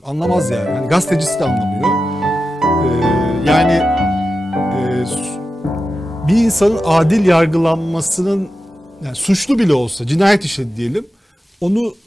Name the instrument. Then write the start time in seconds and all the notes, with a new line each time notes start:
grand piano
0.24 G2 B4
0.38 C5
0.51 D5
0.66 D3 D4 G4 E5
1.07 D3 D4 G4 D5
1.27 E5
1.45 G2 F#5
1.83 D3 D4 A4 B5
2.22 D3 D4 A4 A5
2.62 E2 E3 D4 G4 B5
3.02 C2 E3 C4 G4 A5
3.47 D2 D3 C4 D4 F#5
3.65 E5
3.80 F#5
3.97 G2 F#5
4.53 D3 B3 D4 G5
5.10 D3 B3 D4
5.64 G1 D2
6.72 G4 B4
6.76 D5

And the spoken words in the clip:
anlamaz yani. Hani gazetecisi de anlamıyor. Ee, yani e, bir insanın adil yargılanmasının yani suçlu bile olsa cinayet işledi diyelim onu